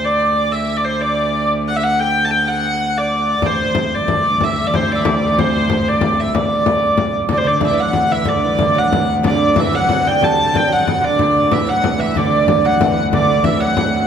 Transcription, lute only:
0, 0, Header, 1, 2, 480
1, 0, Start_track
1, 0, Tempo, 323276
1, 759, Time_signature, 6, 3, 24, 8
1, 20881, End_track
2, 0, Start_track
2, 0, Title_t, "Lute"
2, 0, Program_c, 0, 24
2, 10851, Note_on_c, 0, 50, 61
2, 10949, Note_off_c, 0, 50, 0
2, 11045, Note_on_c, 0, 50, 69
2, 11441, Note_off_c, 0, 50, 0
2, 11447, Note_on_c, 0, 52, 63
2, 11569, Note_on_c, 0, 54, 69
2, 11574, Note_off_c, 0, 52, 0
2, 12041, Note_on_c, 0, 52, 64
2, 12066, Note_off_c, 0, 54, 0
2, 12259, Note_off_c, 0, 52, 0
2, 12265, Note_on_c, 0, 50, 69
2, 12527, Note_off_c, 0, 50, 0
2, 12535, Note_on_c, 0, 52, 61
2, 12765, Note_off_c, 0, 52, 0
2, 12771, Note_on_c, 0, 50, 71
2, 12992, Note_on_c, 0, 54, 70
2, 13020, Note_off_c, 0, 50, 0
2, 13504, Note_off_c, 0, 54, 0
2, 13710, Note_on_c, 0, 50, 67
2, 14216, Note_off_c, 0, 50, 0
2, 14227, Note_on_c, 0, 52, 79
2, 14455, Note_on_c, 0, 54, 74
2, 14467, Note_off_c, 0, 52, 0
2, 14701, Note_off_c, 0, 54, 0
2, 14724, Note_on_c, 0, 54, 75
2, 14941, Note_off_c, 0, 54, 0
2, 14947, Note_on_c, 0, 55, 74
2, 15163, Note_on_c, 0, 57, 81
2, 15186, Note_off_c, 0, 55, 0
2, 15613, Note_off_c, 0, 57, 0
2, 15646, Note_on_c, 0, 55, 75
2, 15848, Note_off_c, 0, 55, 0
2, 15854, Note_on_c, 0, 54, 77
2, 16349, Note_on_c, 0, 50, 65
2, 16366, Note_off_c, 0, 54, 0
2, 16606, Note_off_c, 0, 50, 0
2, 16622, Note_on_c, 0, 50, 68
2, 17090, Note_off_c, 0, 50, 0
2, 17096, Note_on_c, 0, 52, 76
2, 17328, Note_on_c, 0, 54, 75
2, 17339, Note_off_c, 0, 52, 0
2, 17522, Note_off_c, 0, 54, 0
2, 17539, Note_on_c, 0, 54, 70
2, 17795, Note_on_c, 0, 52, 66
2, 17800, Note_off_c, 0, 54, 0
2, 18047, Note_off_c, 0, 52, 0
2, 18069, Note_on_c, 0, 50, 68
2, 18779, Note_on_c, 0, 54, 76
2, 18797, Note_off_c, 0, 50, 0
2, 19050, Note_off_c, 0, 54, 0
2, 19090, Note_on_c, 0, 52, 65
2, 19300, Note_off_c, 0, 52, 0
2, 19498, Note_on_c, 0, 50, 68
2, 19935, Note_off_c, 0, 50, 0
2, 19997, Note_on_c, 0, 52, 72
2, 20202, Note_on_c, 0, 54, 75
2, 20224, Note_off_c, 0, 52, 0
2, 20881, Note_off_c, 0, 54, 0
2, 20881, End_track
0, 0, End_of_file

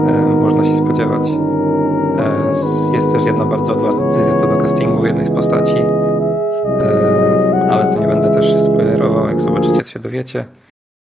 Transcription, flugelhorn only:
0, 0, Header, 1, 2, 480
1, 0, Start_track
1, 0, Key_signature, 5, "minor"
1, 0, Tempo, 896861
1, 693, Time_signature, 6, 3, 24, 8
1, 2610, Tempo, 879765
1, 5293, End_track
2, 0, Start_track
2, 0, Title_t, "Flugelhorn"
2, 0, Program_c, 0, 56
2, 0, Note_on_c, 0, 70, 51
2, 445, Note_on_c, 0, 71, 48
2, 453, Note_off_c, 0, 70, 0
2, 685, Note_off_c, 0, 71, 0
2, 688, Note_on_c, 0, 70, 52
2, 1176, Note_on_c, 0, 73, 58
2, 1184, Note_off_c, 0, 70, 0
2, 1407, Note_on_c, 0, 71, 50
2, 1415, Note_off_c, 0, 73, 0
2, 1886, Note_off_c, 0, 71, 0
2, 1890, Note_on_c, 0, 71, 51
2, 2133, Note_on_c, 0, 73, 62
2, 2141, Note_off_c, 0, 71, 0
2, 2704, Note_off_c, 0, 73, 0
2, 2848, Note_on_c, 0, 75, 53
2, 3311, Note_off_c, 0, 75, 0
2, 3333, Note_on_c, 0, 76, 54
2, 3575, Note_on_c, 0, 75, 62
2, 3583, Note_off_c, 0, 76, 0
2, 4058, Note_on_c, 0, 78, 65
2, 4066, Note_off_c, 0, 75, 0
2, 4296, Note_off_c, 0, 78, 0
2, 4299, Note_on_c, 0, 76, 57
2, 4763, Note_off_c, 0, 76, 0
2, 5005, Note_on_c, 0, 68, 69
2, 5293, Note_off_c, 0, 68, 0
2, 5293, End_track
0, 0, End_of_file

